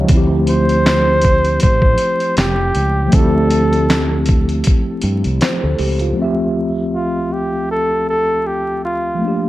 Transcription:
Already playing: F3 A#3 C#4 D#4 G4 C#5 D#5 F5 G5 A5 A#5
0.04 F3 A3
0.08 D2 C4, kick, closed hi-hat
0.14 E4 G4
0.47 C5, closed hi-hat
0.69 closed hi-hat
0.86 snare, clap, closed hi-hat
1.22 kick, closed hi-hat
1.45 closed hi-hat
1.60 A1 C5, kick, closed hi-hat
1.82 kick
1.98 closed hi-hat
2.20 closed hi-hat
2.37 F1 G4, snare, clap, closed hi-hat
2.75 C#2, closed hi-hat
3.06 F3 A3
3.12 D2 C4 A4, kick, closed hi-hat
3.16 E4 G4
3.51 closed hi-hat
3.73 closed hi-hat
3.90 snare, clap, closed hi-hat
4.26 kick, closed hi-hat
4.49 closed hi-hat
4.64 kick, closed hi-hat
5.02 G2, closed hi-hat
5.24 C2, closed hi-hat
5.41 C5, snare, clap, closed hi-hat
5.63 D2 A4
5.79 C#2 G4, open hi-hat
5.99 F4, closed hi-hat
6.11 D2 F3
6.16 A3 C4
6.22 G4 E5
6.95 F4
7.33 G4
7.71 A4
8.09 A4
8.47 G4
8.85 F4
9.15 F3 A3
9.21 A#3 D4
9.28 G4

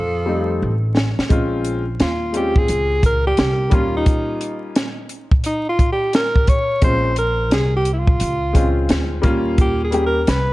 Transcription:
Already playing: F2 F3 A4
0.25 G3 A3 C4 D#4
0.62 A1
0.97 snare
1.18 muted upright bass stroke, snare
1.29 A#1 G#3 C4 C#4 F4, kick, closed hi-hat
1.65 closed hi-hat
2.00 D#2 F4, snare, closed hi-hat
2.32 G#3 C4 C#4 F4, closed hi-hat
2.37 G4
2.56 G#4, kick
2.68 C#2, closed hi-hat
3.03 A#4, kick, closed hi-hat
3.27 G4
3.37 C2, snare, closed hi-hat
3.70 D#2 G3 A#3 C#4 F4, kick, closed hi-hat
3.74 F4
3.97 D#4
4.06 kick, closed hi-hat
4.41 closed hi-hat
4.76 snare, closed hi-hat
5.09 closed hi-hat
5.32 kick
5.44 D#4, closed hi-hat
5.69 F4
5.79 kick, closed hi-hat
5.92 G4
6.13 A#4, snare, closed hi-hat
6.36 kick
6.47 C#5, kick, closed hi-hat
6.81 A#1 G#3 C4 C#4 F4 C5, kick, closed hi-hat
7.16 A#4, closed hi-hat
7.51 C2 G#4, snare, closed hi-hat
7.76 G4
7.85 closed hi-hat
7.93 E4
7.99 F4
8.07 kick
8.20 C#2, closed hi-hat
8.53 G#3 C4 C#4 F4, kick, closed hi-hat
8.89 D2, snare, closed hi-hat
9.22 D#2 G3 A#3 C#4 F4, kick, closed hi-hat
9.58 G4, kick, closed hi-hat
9.84 G#4
9.91 G3 A#3 C#4 G4, closed hi-hat
10.06 A#4
10.24 A#4, closed hi-hat
10.28 C2 B4, snare

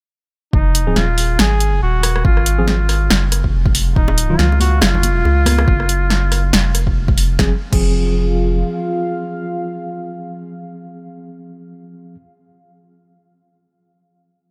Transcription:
0.53 F1 D#4, kick
0.75 closed hi-hat
0.87 F3 C4 G#4
0.96 D#1 F4, snare
1.18 open hi-hat
1.39 G#1 G#4, snare
1.60 closed hi-hat
1.82 D#1 F#4
2.03 cross-stick, open hi-hat
2.16 cross-stick
2.25 G#1 F4, kick
2.37 cross-stick
2.46 closed hi-hat
2.58 F3 C4 G#4
2.68 F4, snare
2.89 cross-stick, open hi-hat
3.10 F#1, snare
3.32 cross-stick, closed hi-hat
3.44 kick
3.53 F1
3.66 kick
3.75 open hi-hat
3.96 D#1 D#4 F4 F5, kick
4.08 high bongo
4.18 closed hi-hat
4.30 D#3 F#3 F4
4.39 C#2 F4, snare
4.52 high bongo
4.60 F#4, open hi-hat, high conga
4.81 F#1 F4, snare, high bongo
4.95 low conga
5.03 closed hi-hat, high conga
5.25 C#2, high bongo
5.46 cross-stick, open hi-hat, high conga
5.58 cross-stick, high bongo
5.68 F#1, kick
5.80 cross-stick
5.89 closed hi-hat
6.10 snare
6.32 cross-stick, open hi-hat
6.53 F1, snare
6.75 cross-stick, closed hi-hat
6.87 kick
7.08 kick
7.18 open hi-hat
7.39 F1 F3 C4 F4 G#4 F5, kick, snare
7.72 F1 F3 C4 G#4, kick, crash

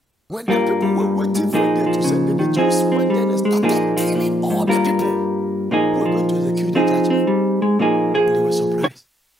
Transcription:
0.48 G2 G3 A#3 F4 A#4
0.82 G3
1.00 G2
1.35 G#2
1.53 A#2 F3 A#3 D#4 G#4
1.86 F3
2.04 C#3
2.39 D#3
2.56 F3 C4 D#4 G#4
2.92 C4
3.10 G3
3.45 G#3
3.63 A#2 F3 A#3 D#4 G#4
3.97 F3
4.15 A#2
4.50 G#2
4.67 G2 G3 A#3 F4 A#4
5.02 G3
5.71 A#2 F3 A#3 D#4 G#4
6.06 F3
6.75 F3 C4 D#4 G#4
7.10 C4
7.27 G3
7.62 G#3
7.79 A#2 F3 A#3 D#4 G#4
8.14 F3 G#4
8.83 D#3 G3 C#4 F4 C#5

